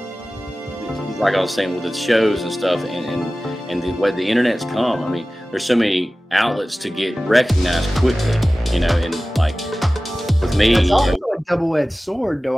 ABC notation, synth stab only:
X:1
M:4/4
L:1/16
Q:"Swing 16ths" 1/4=129
K:Gm
V:1 name="Synth stab"
z6 z [D,CFA] [D,CFA] z [D,CFc] [D,CFA] z4 | z6 z [D,CFd] z2 [D,CFd] [D,CFA] z [D,CFA] z2 | z6 z [D,CFA] [D,CFA] z [D,CFc] [D,CFA] z4 | z6 z [D,CFd] z4 z [D,CFd] [D,CFA] z |
z16 | z16 |]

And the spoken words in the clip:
the- Like I was saying with the shows and stuff, and, and and the way the internet's come, I mean, there's so many outlets to get recognized quickly, you know, and like with me, That's you know, also a double-edged sword, though.